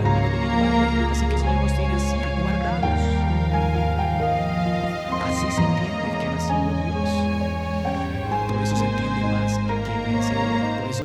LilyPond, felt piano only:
\new Staff \with { instrumentName = "Felt piano" } { \time 6/8 \key des \lydian \tempo 4. = 44 << { bes''4. aes''4~ aes''16 f''16 | g''8. aes''16 f''16 g''16 f''4 c'''8 | bes''4 aes''4. g''8 | aes''4. bes''4. | } \\ { des,8 f8 f'8 c''8 f'8 f8 | ees,8 f8 f'8 bes'8 f'8 f8 | fes,8 aes8 des'8 aes'8 des''8 des'8 | aes,8 bes8 ees'8 bes'8 c''8 ees'8 | } >> }